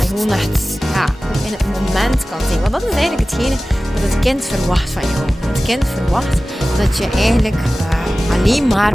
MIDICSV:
0, 0, Header, 1, 7, 480
1, 0, Start_track
1, 0, Key_signature, 5, "minor"
1, 0, Tempo, 526316
1, 1464, Time_signature, 4, 2, 24, 8
1, 7972, End_track
2, 0, Start_track
2, 0, Title_t, "String machine"
2, 0, Program_c, 0, 50
2, 0, Note_on_c, 0, 59, 75
2, 0, Note_on_c, 0, 68, 85
2, 0, Note_on_c, 0, 78, 77
2, 0, Note_on_c, 0, 82, 92
2, 1445, Note_off_c, 0, 59, 0
2, 1466, Note_on_c, 0, 76, 76
2, 3347, Note_off_c, 0, 68, 0
2, 3347, Note_off_c, 0, 78, 0
2, 3366, Note_off_c, 0, 76, 0
2, 3382, Note_on_c, 0, 67, 85
2, 3382, Note_on_c, 0, 73, 77
2, 3384, Note_on_c, 0, 75, 75
2, 5268, Note_off_c, 0, 82, 0
2, 5284, Note_off_c, 0, 67, 0
2, 5307, Note_on_c, 0, 70, 82
2, 7187, Note_off_c, 0, 73, 0
2, 7187, Note_off_c, 0, 75, 0
2, 7206, Note_off_c, 0, 70, 0
2, 7227, Note_on_c, 0, 68, 85
2, 7227, Note_on_c, 0, 78, 73
2, 7228, Note_on_c, 0, 59, 75
2, 7228, Note_on_c, 0, 82, 90
2, 7972, Note_off_c, 0, 59, 0
2, 7972, Note_off_c, 0, 68, 0
2, 7972, Note_off_c, 0, 78, 0
2, 7972, Note_off_c, 0, 82, 0
2, 7972, End_track
3, 0, Start_track
3, 0, Title_t, "Analog synth lead"
3, 0, Program_c, 1, 81
3, 7348, Note_on_c, 1, 68, 90
3, 7422, Note_off_c, 1, 68, 0
3, 7466, Note_on_c, 1, 68, 73
3, 7545, Note_off_c, 1, 68, 0
3, 7942, Note_on_c, 1, 71, 96
3, 7972, Note_off_c, 1, 71, 0
3, 7972, End_track
4, 0, Start_track
4, 0, Title_t, "Electric grand piano"
4, 0, Program_c, 2, 2
4, 0, Note_on_c, 2, 56, 81
4, 0, Note_on_c, 2, 59, 73
4, 0, Note_on_c, 2, 63, 74
4, 0, Note_on_c, 2, 66, 76
4, 0, Note_on_c, 2, 70, 86
4, 234, Note_off_c, 2, 56, 0
4, 236, Note_off_c, 2, 59, 0
4, 236, Note_off_c, 2, 63, 0
4, 238, Note_off_c, 2, 66, 0
4, 239, Note_off_c, 2, 70, 0
4, 259, Note_on_c, 2, 56, 68
4, 261, Note_on_c, 2, 59, 65
4, 264, Note_on_c, 2, 63, 64
4, 265, Note_on_c, 2, 66, 65
4, 268, Note_on_c, 2, 70, 78
4, 385, Note_off_c, 2, 56, 0
4, 386, Note_off_c, 2, 59, 0
4, 388, Note_off_c, 2, 63, 0
4, 389, Note_off_c, 2, 66, 0
4, 390, Note_off_c, 2, 70, 0
4, 738, Note_on_c, 2, 56, 91
4, 741, Note_on_c, 2, 59, 84
4, 743, Note_on_c, 2, 63, 80
4, 744, Note_on_c, 2, 66, 82
4, 748, Note_on_c, 2, 70, 103
4, 933, Note_off_c, 2, 56, 0
4, 934, Note_off_c, 2, 59, 0
4, 935, Note_off_c, 2, 63, 0
4, 936, Note_off_c, 2, 66, 0
4, 938, Note_off_c, 2, 70, 0
4, 1105, Note_on_c, 2, 56, 82
4, 1107, Note_on_c, 2, 59, 78
4, 1110, Note_on_c, 2, 63, 76
4, 1111, Note_on_c, 2, 66, 76
4, 1113, Note_on_c, 2, 70, 92
4, 1221, Note_off_c, 2, 56, 0
4, 1222, Note_off_c, 2, 59, 0
4, 1223, Note_off_c, 2, 63, 0
4, 1224, Note_off_c, 2, 66, 0
4, 1225, Note_off_c, 2, 70, 0
4, 1460, Note_on_c, 2, 56, 95
4, 1462, Note_on_c, 2, 61, 85
4, 1464, Note_on_c, 2, 64, 82
4, 1467, Note_on_c, 2, 66, 82
4, 1469, Note_on_c, 2, 70, 103
4, 1797, Note_off_c, 2, 56, 0
4, 1798, Note_off_c, 2, 61, 0
4, 1799, Note_off_c, 2, 64, 0
4, 1801, Note_off_c, 2, 66, 0
4, 1801, Note_off_c, 2, 70, 0
4, 1823, Note_on_c, 2, 56, 80
4, 1826, Note_on_c, 2, 61, 75
4, 1829, Note_on_c, 2, 64, 76
4, 1831, Note_on_c, 2, 66, 73
4, 1834, Note_on_c, 2, 70, 94
4, 2154, Note_off_c, 2, 56, 0
4, 2155, Note_off_c, 2, 61, 0
4, 2156, Note_off_c, 2, 64, 0
4, 2157, Note_off_c, 2, 66, 0
4, 2159, Note_off_c, 2, 70, 0
4, 2180, Note_on_c, 2, 56, 71
4, 2181, Note_on_c, 2, 61, 65
4, 2184, Note_on_c, 2, 64, 67
4, 2187, Note_on_c, 2, 66, 66
4, 2188, Note_on_c, 2, 70, 80
4, 2306, Note_off_c, 2, 56, 0
4, 2306, Note_off_c, 2, 61, 0
4, 2308, Note_off_c, 2, 64, 0
4, 2309, Note_off_c, 2, 66, 0
4, 2310, Note_off_c, 2, 70, 0
4, 2657, Note_on_c, 2, 56, 93
4, 2659, Note_on_c, 2, 61, 81
4, 2661, Note_on_c, 2, 64, 84
4, 2665, Note_on_c, 2, 66, 81
4, 2666, Note_on_c, 2, 70, 96
4, 2853, Note_off_c, 2, 56, 0
4, 2853, Note_off_c, 2, 61, 0
4, 2855, Note_off_c, 2, 64, 0
4, 2856, Note_off_c, 2, 66, 0
4, 2857, Note_off_c, 2, 70, 0
4, 3022, Note_on_c, 2, 56, 84
4, 3025, Note_on_c, 2, 61, 78
4, 3026, Note_on_c, 2, 64, 77
4, 3029, Note_on_c, 2, 66, 79
4, 3031, Note_on_c, 2, 70, 95
4, 3139, Note_off_c, 2, 56, 0
4, 3141, Note_off_c, 2, 61, 0
4, 3141, Note_off_c, 2, 64, 0
4, 3143, Note_off_c, 2, 66, 0
4, 3144, Note_off_c, 2, 70, 0
4, 3378, Note_on_c, 2, 55, 92
4, 3381, Note_on_c, 2, 58, 86
4, 3381, Note_on_c, 2, 61, 85
4, 3384, Note_on_c, 2, 63, 87
4, 3387, Note_on_c, 2, 70, 103
4, 3716, Note_off_c, 2, 55, 0
4, 3717, Note_off_c, 2, 58, 0
4, 3718, Note_off_c, 2, 61, 0
4, 3719, Note_off_c, 2, 63, 0
4, 3721, Note_off_c, 2, 70, 0
4, 3744, Note_on_c, 2, 55, 87
4, 3747, Note_on_c, 2, 58, 78
4, 3749, Note_on_c, 2, 61, 75
4, 3752, Note_on_c, 2, 63, 75
4, 3754, Note_on_c, 2, 70, 91
4, 4074, Note_off_c, 2, 55, 0
4, 4075, Note_off_c, 2, 58, 0
4, 4076, Note_off_c, 2, 61, 0
4, 4078, Note_off_c, 2, 63, 0
4, 4079, Note_off_c, 2, 70, 0
4, 4099, Note_on_c, 2, 55, 70
4, 4101, Note_on_c, 2, 58, 68
4, 4102, Note_on_c, 2, 61, 67
4, 4105, Note_on_c, 2, 63, 67
4, 4108, Note_on_c, 2, 70, 80
4, 4225, Note_off_c, 2, 55, 0
4, 4226, Note_off_c, 2, 58, 0
4, 4227, Note_off_c, 2, 61, 0
4, 4228, Note_off_c, 2, 63, 0
4, 4230, Note_off_c, 2, 70, 0
4, 4578, Note_on_c, 2, 55, 93
4, 4580, Note_on_c, 2, 58, 81
4, 4582, Note_on_c, 2, 61, 87
4, 4585, Note_on_c, 2, 63, 81
4, 4588, Note_on_c, 2, 70, 102
4, 4773, Note_off_c, 2, 55, 0
4, 4774, Note_off_c, 2, 58, 0
4, 4775, Note_off_c, 2, 61, 0
4, 4777, Note_off_c, 2, 63, 0
4, 4778, Note_off_c, 2, 70, 0
4, 4941, Note_on_c, 2, 55, 85
4, 4944, Note_on_c, 2, 58, 78
4, 4946, Note_on_c, 2, 61, 82
4, 4949, Note_on_c, 2, 63, 81
4, 4951, Note_on_c, 2, 70, 97
4, 5059, Note_off_c, 2, 55, 0
4, 5060, Note_off_c, 2, 58, 0
4, 5061, Note_off_c, 2, 61, 0
4, 5063, Note_off_c, 2, 63, 0
4, 5064, Note_off_c, 2, 70, 0
4, 5299, Note_on_c, 2, 54, 95
4, 5300, Note_on_c, 2, 59, 84
4, 5303, Note_on_c, 2, 61, 87
4, 5305, Note_on_c, 2, 63, 85
4, 5307, Note_on_c, 2, 70, 103
4, 5636, Note_off_c, 2, 54, 0
4, 5637, Note_off_c, 2, 59, 0
4, 5639, Note_off_c, 2, 61, 0
4, 5639, Note_off_c, 2, 63, 0
4, 5641, Note_off_c, 2, 70, 0
4, 5661, Note_on_c, 2, 54, 82
4, 5662, Note_on_c, 2, 59, 78
4, 5665, Note_on_c, 2, 61, 75
4, 5668, Note_on_c, 2, 63, 75
4, 5670, Note_on_c, 2, 70, 93
4, 5992, Note_off_c, 2, 54, 0
4, 5993, Note_off_c, 2, 59, 0
4, 5994, Note_off_c, 2, 61, 0
4, 5996, Note_off_c, 2, 63, 0
4, 5997, Note_off_c, 2, 70, 0
4, 6017, Note_on_c, 2, 54, 68
4, 6018, Note_on_c, 2, 59, 63
4, 6021, Note_on_c, 2, 61, 66
4, 6024, Note_on_c, 2, 63, 65
4, 6026, Note_on_c, 2, 70, 80
4, 6144, Note_off_c, 2, 54, 0
4, 6145, Note_off_c, 2, 59, 0
4, 6146, Note_off_c, 2, 61, 0
4, 6148, Note_off_c, 2, 63, 0
4, 6149, Note_off_c, 2, 70, 0
4, 6499, Note_on_c, 2, 54, 79
4, 6502, Note_on_c, 2, 59, 73
4, 6503, Note_on_c, 2, 61, 69
4, 6506, Note_on_c, 2, 63, 75
4, 6508, Note_on_c, 2, 71, 86
4, 6694, Note_off_c, 2, 54, 0
4, 6695, Note_off_c, 2, 59, 0
4, 6696, Note_off_c, 2, 61, 0
4, 6697, Note_off_c, 2, 63, 0
4, 6698, Note_off_c, 2, 71, 0
4, 6865, Note_on_c, 2, 54, 82
4, 6867, Note_on_c, 2, 59, 73
4, 6870, Note_on_c, 2, 61, 71
4, 6872, Note_on_c, 2, 63, 73
4, 6874, Note_on_c, 2, 70, 87
4, 7055, Note_off_c, 2, 54, 0
4, 7056, Note_off_c, 2, 59, 0
4, 7057, Note_off_c, 2, 61, 0
4, 7058, Note_off_c, 2, 63, 0
4, 7059, Note_off_c, 2, 70, 0
4, 7220, Note_on_c, 2, 56, 90
4, 7221, Note_on_c, 2, 59, 84
4, 7224, Note_on_c, 2, 63, 87
4, 7226, Note_on_c, 2, 66, 82
4, 7229, Note_on_c, 2, 70, 105
4, 7557, Note_off_c, 2, 56, 0
4, 7558, Note_off_c, 2, 59, 0
4, 7559, Note_off_c, 2, 63, 0
4, 7560, Note_off_c, 2, 66, 0
4, 7562, Note_off_c, 2, 70, 0
4, 7584, Note_on_c, 2, 56, 83
4, 7587, Note_on_c, 2, 59, 77
4, 7588, Note_on_c, 2, 63, 72
4, 7592, Note_on_c, 2, 66, 78
4, 7593, Note_on_c, 2, 70, 91
4, 7914, Note_off_c, 2, 56, 0
4, 7915, Note_off_c, 2, 59, 0
4, 7916, Note_off_c, 2, 63, 0
4, 7918, Note_off_c, 2, 66, 0
4, 7918, Note_off_c, 2, 70, 0
4, 7939, Note_on_c, 2, 56, 73
4, 7940, Note_on_c, 2, 59, 65
4, 7943, Note_on_c, 2, 63, 65
4, 7972, Note_off_c, 2, 56, 0
4, 7972, Note_off_c, 2, 59, 0
4, 7972, Note_off_c, 2, 63, 0
4, 7972, End_track
5, 0, Start_track
5, 0, Title_t, "Analog synth bass"
5, 0, Program_c, 3, 38
5, 0, Note_on_c, 3, 32, 98
5, 105, Note_off_c, 3, 32, 0
5, 265, Note_on_c, 3, 32, 96
5, 704, Note_off_c, 3, 32, 0
5, 743, Note_on_c, 3, 39, 100
5, 841, Note_off_c, 3, 39, 0
5, 1110, Note_on_c, 3, 27, 87
5, 1199, Note_off_c, 3, 27, 0
5, 1223, Note_on_c, 3, 32, 83
5, 1321, Note_off_c, 3, 32, 0
5, 1467, Note_on_c, 3, 30, 96
5, 2026, Note_off_c, 3, 30, 0
5, 2184, Note_on_c, 3, 30, 99
5, 2623, Note_off_c, 3, 30, 0
5, 2662, Note_on_c, 3, 37, 103
5, 2761, Note_off_c, 3, 37, 0
5, 3029, Note_on_c, 3, 37, 84
5, 3118, Note_off_c, 3, 37, 0
5, 3145, Note_on_c, 3, 30, 86
5, 3242, Note_off_c, 3, 30, 0
5, 3382, Note_on_c, 3, 27, 93
5, 3943, Note_off_c, 3, 27, 0
5, 4105, Note_on_c, 3, 27, 99
5, 4544, Note_off_c, 3, 27, 0
5, 4585, Note_on_c, 3, 34, 99
5, 4682, Note_off_c, 3, 34, 0
5, 4949, Note_on_c, 3, 34, 83
5, 5038, Note_off_c, 3, 34, 0
5, 5064, Note_on_c, 3, 27, 84
5, 5161, Note_off_c, 3, 27, 0
5, 5307, Note_on_c, 3, 35, 99
5, 5866, Note_off_c, 3, 35, 0
5, 6024, Note_on_c, 3, 35, 99
5, 6463, Note_off_c, 3, 35, 0
5, 6504, Note_on_c, 3, 35, 99
5, 7065, Note_off_c, 3, 35, 0
5, 7226, Note_on_c, 3, 32, 98
5, 7786, Note_off_c, 3, 32, 0
5, 7972, End_track
6, 0, Start_track
6, 0, Title_t, "Noise sweep"
6, 0, Program_c, 4, 103
6, 5303, Note_on_c, 4, 60, 56
6, 7224, Note_off_c, 4, 60, 0
6, 7972, End_track
7, 0, Start_track
7, 0, Title_t, "Drums"
7, 25, Note_on_c, 9, 36, 103
7, 26, Note_on_c, 9, 38, 121
7, 27, Note_on_c, 9, 42, 63
7, 116, Note_off_c, 9, 36, 0
7, 117, Note_off_c, 9, 38, 0
7, 118, Note_off_c, 9, 42, 0
7, 151, Note_on_c, 9, 42, 45
7, 243, Note_off_c, 9, 42, 0
7, 264, Note_on_c, 9, 46, 101
7, 355, Note_off_c, 9, 46, 0
7, 394, Note_on_c, 9, 42, 66
7, 395, Note_on_c, 9, 63, 63
7, 485, Note_off_c, 9, 42, 0
7, 486, Note_off_c, 9, 63, 0
7, 503, Note_on_c, 9, 42, 66
7, 505, Note_on_c, 9, 36, 106
7, 595, Note_off_c, 9, 42, 0
7, 596, Note_off_c, 9, 36, 0
7, 635, Note_on_c, 9, 42, 41
7, 726, Note_off_c, 9, 42, 0
7, 745, Note_on_c, 9, 46, 94
7, 836, Note_off_c, 9, 46, 0
7, 865, Note_on_c, 9, 42, 60
7, 865, Note_on_c, 9, 64, 85
7, 956, Note_off_c, 9, 42, 0
7, 957, Note_off_c, 9, 64, 0
7, 980, Note_on_c, 9, 42, 64
7, 985, Note_on_c, 9, 36, 100
7, 985, Note_on_c, 9, 38, 105
7, 1071, Note_off_c, 9, 42, 0
7, 1076, Note_off_c, 9, 36, 0
7, 1076, Note_off_c, 9, 38, 0
7, 1111, Note_on_c, 9, 63, 94
7, 1113, Note_on_c, 9, 42, 37
7, 1202, Note_off_c, 9, 63, 0
7, 1204, Note_off_c, 9, 42, 0
7, 1226, Note_on_c, 9, 46, 96
7, 1227, Note_on_c, 9, 64, 92
7, 1317, Note_off_c, 9, 46, 0
7, 1318, Note_off_c, 9, 64, 0
7, 1354, Note_on_c, 9, 42, 67
7, 1445, Note_off_c, 9, 42, 0
7, 1457, Note_on_c, 9, 42, 66
7, 1467, Note_on_c, 9, 36, 116
7, 1548, Note_off_c, 9, 42, 0
7, 1559, Note_off_c, 9, 36, 0
7, 1591, Note_on_c, 9, 42, 44
7, 1682, Note_off_c, 9, 42, 0
7, 1701, Note_on_c, 9, 63, 87
7, 1710, Note_on_c, 9, 46, 102
7, 1792, Note_off_c, 9, 63, 0
7, 1801, Note_off_c, 9, 46, 0
7, 1827, Note_on_c, 9, 42, 61
7, 1918, Note_off_c, 9, 42, 0
7, 1940, Note_on_c, 9, 42, 60
7, 1949, Note_on_c, 9, 36, 108
7, 1949, Note_on_c, 9, 38, 98
7, 2032, Note_off_c, 9, 42, 0
7, 2041, Note_off_c, 9, 36, 0
7, 2041, Note_off_c, 9, 38, 0
7, 2069, Note_on_c, 9, 42, 45
7, 2161, Note_off_c, 9, 42, 0
7, 2188, Note_on_c, 9, 46, 99
7, 2280, Note_off_c, 9, 46, 0
7, 2312, Note_on_c, 9, 63, 58
7, 2314, Note_on_c, 9, 42, 62
7, 2403, Note_off_c, 9, 63, 0
7, 2405, Note_off_c, 9, 42, 0
7, 2427, Note_on_c, 9, 36, 112
7, 2427, Note_on_c, 9, 42, 63
7, 2518, Note_off_c, 9, 36, 0
7, 2518, Note_off_c, 9, 42, 0
7, 2552, Note_on_c, 9, 42, 45
7, 2643, Note_off_c, 9, 42, 0
7, 2664, Note_on_c, 9, 46, 95
7, 2755, Note_off_c, 9, 46, 0
7, 2789, Note_on_c, 9, 42, 57
7, 2880, Note_off_c, 9, 42, 0
7, 2906, Note_on_c, 9, 42, 68
7, 2908, Note_on_c, 9, 38, 107
7, 2910, Note_on_c, 9, 36, 101
7, 2997, Note_off_c, 9, 42, 0
7, 2999, Note_off_c, 9, 38, 0
7, 3001, Note_off_c, 9, 36, 0
7, 3028, Note_on_c, 9, 63, 89
7, 3029, Note_on_c, 9, 42, 40
7, 3119, Note_off_c, 9, 63, 0
7, 3120, Note_off_c, 9, 42, 0
7, 3136, Note_on_c, 9, 46, 95
7, 3227, Note_off_c, 9, 46, 0
7, 3275, Note_on_c, 9, 42, 66
7, 3366, Note_off_c, 9, 42, 0
7, 3381, Note_on_c, 9, 36, 109
7, 3392, Note_on_c, 9, 42, 66
7, 3472, Note_off_c, 9, 36, 0
7, 3483, Note_off_c, 9, 42, 0
7, 3508, Note_on_c, 9, 42, 45
7, 3599, Note_off_c, 9, 42, 0
7, 3621, Note_on_c, 9, 46, 92
7, 3624, Note_on_c, 9, 63, 74
7, 3712, Note_off_c, 9, 46, 0
7, 3715, Note_off_c, 9, 63, 0
7, 3750, Note_on_c, 9, 42, 64
7, 3841, Note_off_c, 9, 42, 0
7, 3858, Note_on_c, 9, 36, 118
7, 3863, Note_on_c, 9, 38, 113
7, 3863, Note_on_c, 9, 42, 70
7, 3950, Note_off_c, 9, 36, 0
7, 3954, Note_off_c, 9, 38, 0
7, 3954, Note_off_c, 9, 42, 0
7, 4000, Note_on_c, 9, 42, 44
7, 4091, Note_off_c, 9, 42, 0
7, 4105, Note_on_c, 9, 46, 113
7, 4196, Note_off_c, 9, 46, 0
7, 4226, Note_on_c, 9, 63, 61
7, 4227, Note_on_c, 9, 42, 62
7, 4317, Note_off_c, 9, 63, 0
7, 4318, Note_off_c, 9, 42, 0
7, 4340, Note_on_c, 9, 42, 65
7, 4343, Note_on_c, 9, 36, 114
7, 4432, Note_off_c, 9, 42, 0
7, 4435, Note_off_c, 9, 36, 0
7, 4475, Note_on_c, 9, 42, 50
7, 4567, Note_off_c, 9, 42, 0
7, 4589, Note_on_c, 9, 46, 103
7, 4680, Note_off_c, 9, 46, 0
7, 4708, Note_on_c, 9, 64, 85
7, 4712, Note_on_c, 9, 42, 59
7, 4799, Note_off_c, 9, 64, 0
7, 4803, Note_off_c, 9, 42, 0
7, 4823, Note_on_c, 9, 36, 107
7, 4830, Note_on_c, 9, 38, 104
7, 4830, Note_on_c, 9, 42, 67
7, 4914, Note_off_c, 9, 36, 0
7, 4921, Note_off_c, 9, 42, 0
7, 4922, Note_off_c, 9, 38, 0
7, 4950, Note_on_c, 9, 63, 84
7, 4952, Note_on_c, 9, 42, 49
7, 5041, Note_off_c, 9, 63, 0
7, 5043, Note_off_c, 9, 42, 0
7, 5062, Note_on_c, 9, 64, 87
7, 5066, Note_on_c, 9, 46, 106
7, 5153, Note_off_c, 9, 64, 0
7, 5157, Note_off_c, 9, 46, 0
7, 5192, Note_on_c, 9, 42, 68
7, 5283, Note_off_c, 9, 42, 0
7, 5305, Note_on_c, 9, 42, 69
7, 5306, Note_on_c, 9, 36, 105
7, 5396, Note_off_c, 9, 42, 0
7, 5398, Note_off_c, 9, 36, 0
7, 5433, Note_on_c, 9, 42, 45
7, 5524, Note_off_c, 9, 42, 0
7, 5544, Note_on_c, 9, 36, 55
7, 5547, Note_on_c, 9, 46, 91
7, 5551, Note_on_c, 9, 63, 96
7, 5635, Note_off_c, 9, 36, 0
7, 5638, Note_off_c, 9, 46, 0
7, 5642, Note_off_c, 9, 63, 0
7, 5670, Note_on_c, 9, 42, 68
7, 5762, Note_off_c, 9, 42, 0
7, 5776, Note_on_c, 9, 36, 110
7, 5785, Note_on_c, 9, 42, 63
7, 5797, Note_on_c, 9, 38, 119
7, 5867, Note_off_c, 9, 36, 0
7, 5876, Note_off_c, 9, 42, 0
7, 5888, Note_off_c, 9, 38, 0
7, 5913, Note_on_c, 9, 42, 42
7, 6005, Note_off_c, 9, 42, 0
7, 6025, Note_on_c, 9, 64, 83
7, 6029, Note_on_c, 9, 46, 106
7, 6116, Note_off_c, 9, 64, 0
7, 6121, Note_off_c, 9, 46, 0
7, 6151, Note_on_c, 9, 63, 66
7, 6158, Note_on_c, 9, 42, 69
7, 6242, Note_off_c, 9, 63, 0
7, 6250, Note_off_c, 9, 42, 0
7, 6258, Note_on_c, 9, 36, 109
7, 6262, Note_on_c, 9, 42, 66
7, 6349, Note_off_c, 9, 36, 0
7, 6353, Note_off_c, 9, 42, 0
7, 6394, Note_on_c, 9, 42, 47
7, 6486, Note_off_c, 9, 42, 0
7, 6504, Note_on_c, 9, 46, 100
7, 6595, Note_off_c, 9, 46, 0
7, 6631, Note_on_c, 9, 42, 62
7, 6722, Note_off_c, 9, 42, 0
7, 6739, Note_on_c, 9, 48, 57
7, 6743, Note_on_c, 9, 36, 101
7, 6744, Note_on_c, 9, 42, 70
7, 6750, Note_on_c, 9, 38, 114
7, 6830, Note_off_c, 9, 48, 0
7, 6835, Note_off_c, 9, 36, 0
7, 6835, Note_off_c, 9, 42, 0
7, 6841, Note_off_c, 9, 38, 0
7, 6867, Note_on_c, 9, 48, 57
7, 6867, Note_on_c, 9, 63, 83
7, 6868, Note_on_c, 9, 42, 40
7, 6958, Note_off_c, 9, 63, 0
7, 6959, Note_off_c, 9, 48, 0
7, 6960, Note_off_c, 9, 42, 0
7, 6980, Note_on_c, 9, 47, 88
7, 6988, Note_on_c, 9, 46, 102
7, 7071, Note_off_c, 9, 47, 0
7, 7079, Note_off_c, 9, 46, 0
7, 7112, Note_on_c, 9, 42, 70
7, 7113, Note_on_c, 9, 45, 83
7, 7204, Note_off_c, 9, 42, 0
7, 7204, Note_off_c, 9, 45, 0
7, 7221, Note_on_c, 9, 42, 60
7, 7223, Note_on_c, 9, 49, 77
7, 7225, Note_on_c, 9, 36, 107
7, 7313, Note_off_c, 9, 42, 0
7, 7314, Note_off_c, 9, 49, 0
7, 7317, Note_off_c, 9, 36, 0
7, 7355, Note_on_c, 9, 42, 45
7, 7446, Note_off_c, 9, 42, 0
7, 7460, Note_on_c, 9, 63, 84
7, 7464, Note_on_c, 9, 46, 94
7, 7551, Note_off_c, 9, 63, 0
7, 7555, Note_off_c, 9, 46, 0
7, 7587, Note_on_c, 9, 42, 70
7, 7678, Note_off_c, 9, 42, 0
7, 7707, Note_on_c, 9, 38, 116
7, 7708, Note_on_c, 9, 42, 69
7, 7710, Note_on_c, 9, 36, 107
7, 7798, Note_off_c, 9, 38, 0
7, 7799, Note_off_c, 9, 42, 0
7, 7801, Note_off_c, 9, 36, 0
7, 7833, Note_on_c, 9, 42, 40
7, 7924, Note_off_c, 9, 42, 0
7, 7941, Note_on_c, 9, 46, 123
7, 7972, Note_off_c, 9, 46, 0
7, 7972, End_track
0, 0, End_of_file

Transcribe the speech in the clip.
je gewoon echt, ja, ook in het moment kan zijn. Want dat is eigenlijk hetgene dat het kind verwacht van jou. Het kind verwacht dat je eigenlijk uh, alleen maar